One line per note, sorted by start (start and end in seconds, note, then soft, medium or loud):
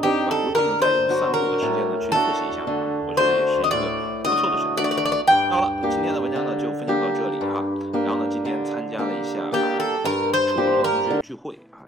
0.03 0.46 C4 soft
0.03 0.46 D4 soft
0.03 0.46 D#4 soft
0.03 0.30 G4 medium
0.31 0.54 A4 medium
0.55 1.59 D3 medium
0.55 0.81 A#4 medium
0.82 1.31 C5 medium
1.09 1.93 F#3 soft
1.09 1.94 D4 soft
1.09 1.94 F#4 soft
1.34 2.09 A#4 medium
1.62 2.64 A2 medium
2.12 2.99 A3 soft
2.12 2.99 D4 soft
2.12 2.99 F#4 medium
2.12 3.14 A4 medium
2.67 3.69 D3 medium
3.17 4.04 A3 soft
3.17 4.04 D4 soft
3.17 4.04 F#4 medium
3.17 3.63 C5 medium
3.64 3.71 D#5 medium
3.71 4.75 A2 medium
3.71 4.20 D5 medium
4.25 5.10 D3 soft
4.25 4.77 A3 soft
4.25 4.77 F#4 medium
4.25 4.77 D#5 medium
4.77 5.20 A3 soft
4.77 5.20 D4 soft
4.77 5.20 F#4 soft
4.77 4.83 D5 medium
4.84 4.90 D5 medium
4.91 4.96 D5 medium
4.98 5.04 D5 medium
5.05 5.11 D5 medium
5.12 5.20 D5 medium
5.27 6.32 G2 medium
5.27 8.93 G5 medium
5.83 6.67 A#3 soft
5.83 6.67 D4 soft
5.83 6.68 G4 soft
6.36 7.38 D3 medium
6.88 7.72 A#3 soft
6.88 7.72 D4 soft
6.88 7.73 G4 medium
7.41 8.43 G2 medium
7.93 8.78 A#3 soft
7.93 8.78 D4 soft
7.93 8.78 G4 soft
8.45 9.48 D3 medium
8.99 9.51 A#3 soft
8.99 9.51 D4 soft
8.99 9.51 G4 soft
9.52 9.94 A#3 soft
9.52 9.94 D4 soft
9.52 9.94 G4 soft
9.52 9.77 G4 medium
9.80 10.05 A4 medium
10.04 11.06 G2 medium
10.04 10.29 A#4 medium
10.34 10.81 C5 medium
10.57 11.21 A#3 soft
10.57 11.21 D4 soft
10.57 11.21 G4 soft
10.84 11.21 A#4 medium
11.10 11.21 D3 medium